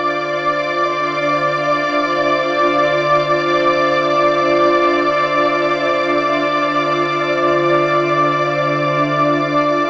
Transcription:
0, 0, Header, 1, 4, 480
1, 0, Start_track
1, 0, Key_signature, -1, "minor"
1, 0, Tempo, 500000
1, 9503, End_track
2, 0, Start_track
2, 0, Title_t, "Violin section"
2, 0, Program_c, 0, 48
2, 0, Note_on_c, 0, 74, 61
2, 0, Note_on_c, 0, 86, 61
2, 9503, Note_off_c, 0, 74, 0
2, 9503, Note_off_c, 0, 86, 0
2, 9503, End_track
3, 0, Start_track
3, 0, Title_t, "Ambient pad"
3, 0, Program_c, 1, 92
3, 0, Note_on_c, 1, 50, 66
3, 0, Note_on_c, 1, 62, 64
3, 0, Note_on_c, 1, 65, 63
3, 0, Note_on_c, 1, 72, 70
3, 0, Note_on_c, 1, 76, 55
3, 9503, Note_off_c, 1, 50, 0
3, 9503, Note_off_c, 1, 62, 0
3, 9503, Note_off_c, 1, 65, 0
3, 9503, Note_off_c, 1, 72, 0
3, 9503, Note_off_c, 1, 76, 0
3, 9503, End_track
4, 0, Start_track
4, 0, Title_t, "Synth drone"
4, 0, Program_c, 2, 95
4, 0, Note_on_c, 2, 50, 63
4, 9503, Note_off_c, 2, 50, 0
4, 9503, End_track
0, 0, End_of_file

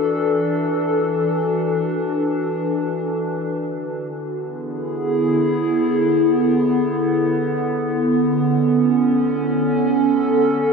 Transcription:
0, 0, Header, 1, 2, 480
1, 0, Start_track
1, 0, Tempo, 500000
1, 10295, End_track
2, 0, Start_track
2, 0, Title_t, "Ambient pad"
2, 0, Program_c, 0, 92
2, 0, Note_on_c, 0, 52, 80
2, 0, Note_on_c, 0, 62, 73
2, 0, Note_on_c, 0, 66, 69
2, 0, Note_on_c, 0, 69, 69
2, 3331, Note_off_c, 0, 62, 0
2, 3332, Note_off_c, 0, 69, 0
2, 3333, Note_off_c, 0, 52, 0
2, 3333, Note_on_c, 0, 50, 92
2, 4023, Note_on_c, 0, 59, 85
2, 4065, Note_on_c, 0, 64, 77
2, 4149, Note_on_c, 0, 68, 91
2, 4839, Note_off_c, 0, 66, 0
2, 7100, Note_off_c, 0, 68, 0
2, 7585, Note_on_c, 0, 61, 79
2, 8621, Note_off_c, 0, 64, 0
2, 8823, Note_on_c, 0, 69, 84
2, 10295, Note_off_c, 0, 50, 0
2, 10295, Note_off_c, 0, 59, 0
2, 10295, Note_off_c, 0, 61, 0
2, 10295, Note_off_c, 0, 69, 0
2, 10295, End_track
0, 0, End_of_file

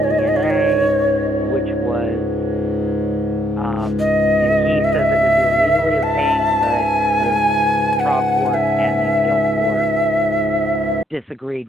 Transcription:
0, 0, Header, 1, 3, 480
1, 0, Start_track
1, 0, Key_signature, 4, "minor"
1, 0, Tempo, 500000
1, 10590, End_track
2, 0, Start_track
2, 0, Title_t, "Native American-style wooden flute"
2, 0, Program_c, 0, 77
2, 36, Note_on_c, 0, 73, 51
2, 103, Note_on_c, 0, 75, 47
2, 117, Note_off_c, 0, 73, 0
2, 179, Note_on_c, 0, 73, 48
2, 194, Note_off_c, 0, 75, 0
2, 268, Note_on_c, 0, 75, 51
2, 282, Note_off_c, 0, 73, 0
2, 349, Note_on_c, 0, 73, 49
2, 363, Note_off_c, 0, 75, 0
2, 411, Note_on_c, 0, 75, 47
2, 426, Note_off_c, 0, 73, 0
2, 483, Note_on_c, 0, 73, 64
2, 498, Note_off_c, 0, 75, 0
2, 1224, Note_off_c, 0, 73, 0
2, 3836, Note_on_c, 0, 75, 75
2, 4649, Note_on_c, 0, 76, 69
2, 4663, Note_off_c, 0, 75, 0
2, 4731, Note_on_c, 0, 75, 56
2, 4745, Note_off_c, 0, 76, 0
2, 4792, Note_on_c, 0, 76, 76
2, 4806, Note_off_c, 0, 75, 0
2, 5788, Note_on_c, 0, 81, 85
2, 5803, Note_off_c, 0, 76, 0
2, 6365, Note_on_c, 0, 80, 96
2, 6379, Note_off_c, 0, 81, 0
2, 7611, Note_off_c, 0, 80, 0
2, 7611, Note_on_c, 0, 80, 52
2, 7676, Note_on_c, 0, 78, 77
2, 7690, Note_off_c, 0, 80, 0
2, 8122, Note_off_c, 0, 78, 0
2, 8122, Note_on_c, 0, 78, 45
2, 8197, Note_on_c, 0, 76, 76
2, 8211, Note_off_c, 0, 78, 0
2, 10590, Note_off_c, 0, 76, 0
2, 10590, End_track
3, 0, Start_track
3, 0, Title_t, "Harmonium"
3, 0, Program_c, 1, 20
3, 0, Note_on_c, 1, 37, 55
3, 0, Note_on_c, 1, 44, 52
3, 10590, Note_off_c, 1, 37, 0
3, 10590, Note_off_c, 1, 44, 0
3, 10590, End_track
0, 0, End_of_file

